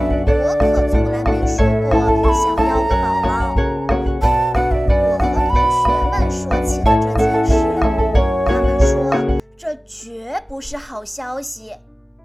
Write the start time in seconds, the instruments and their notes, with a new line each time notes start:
Already playing: nylon-string guitar F#2 B3 D4 F#4, charango B4 D5, quena E5
0.10 charango D5 F#5, bombo low
0.26 nylon-string guitar D3, charango A4 D5 F#5, quena D5, bombo low
0.60 nylon-string guitar A3 D4 F#4, charango A4 D5 F#5, bombo rim, bombo low
0.77 charango D5 F#5, bombo low
0.93 nylon-string guitar A2, charango A4 D5 F#5, bombo low
1.26 nylon-string guitar A3 D4 F#4, charango A4 D5 F#5, bombo rim, bombo low
1.42 charango D5 F#5, bombo low
1.58 nylon-string guitar A2, charango E4 A4 C#5 E5 A5, quena E5, bombo low
1.91 nylon-string guitar A3 C#4 E4, charango E4 A4 E5 A5, quena A5, bombo rim, bombo low
2.08 charango E4 A4 A5, bombo low
2.23 nylon-string guitar E2, charango E4 A4 E5 A5, quena C#6, bombo low
2.29 quena B5
2.57 nylon-string guitar A3 C#4 E4, charango E4 A4 E5 A5, quena A#5, bombo rim, bombo low
2.74 charango E4 A4 A5, bombo low
2.90 nylon-string guitar F#2, charango A#4 C#5 F#5, bombo low
3.23 nylon-string guitar A#3 C#4 F#4, charango A#4 C#5 F#5, bombo rim, bombo low
3.39 charango C#5 F#5, bombo low
3.55 nylon-string guitar C#3, charango A#4 C#5 F#5, bombo low
3.89 nylon-string guitar A#3 C#4 F#4, charango A#4 C#5 F#5, bombo rim, bombo low
4.06 charango C#5 F#5, bombo low
4.21 nylon-string guitar B2, charango B4 D5 F#5, quena A5, bombo low
4.54 nylon-string guitar B3 D4 F#4, charango B4 D5 F#5, quena F#5, bombo rim, bombo low
4.71 charango D5 F#5, quena E5, bombo low
4.88 nylon-string guitar F#2, charango B4 D5 F#5, quena D5, bombo low
5.19 nylon-string guitar B3 D4 F#4, charango B4 D5, quena F#5, bombo rim, bombo low
5.24 charango F#5
5.35 quena A5, bombo low
5.39 charango D5 F#5
5.50 quena B5, bombo low
5.54 nylon-string guitar B2, charango B4 D5 F#5
5.85 nylon-string guitar B3 D4 F#4, charango B4 D5, bombo rim, bombo low
5.89 charango F#5
6.02 charango D5 F#5, bombo low
6.18 nylon-string guitar F#2, charango B4 D5, bombo low
6.22 charango F#5
6.51 nylon-string guitar B3 D4 F#4, charango B4 D5 F#5, bombo rim, bombo low
6.67 charango D5 F#5, bombo low
6.83 nylon-string guitar A2, charango E4 A4 C#5 E5 A5, quena A5, bombo low
7.16 nylon-string guitar A3 C#4 E4, charango E4 A4 E5 A5, quena F#5, bombo rim, bombo low
7.34 charango E4 A4 A5
7.48 nylon-string guitar E2, charango E4 A4 E5 A5, quena E5, bombo low
7.76 quena F#5
7.82 nylon-string guitar A3 C#4 E4, charango E4 A4 E5 A5, quena E5, bombo rim, bombo low
7.98 charango E4 A4 A5, bombo low
8.14 nylon-string guitar F#2, charango A#4 C#5 F#5, quena D5, bombo low
8.19 quena C#5
8.46 nylon-string guitar A#3 C#4 F#4, charango A#4 C#5 F#5, bombo rim, bombo low
8.63 charango C#5 F#5, bombo low
8.79 nylon-string guitar C#3, charango A#4 C#5 F#5, bombo low
9.12 nylon-string guitar A#3 C#4 F#4, charango A#4 C#5 F#5, bombo rim
9.28 charango C#5 F#5, bombo low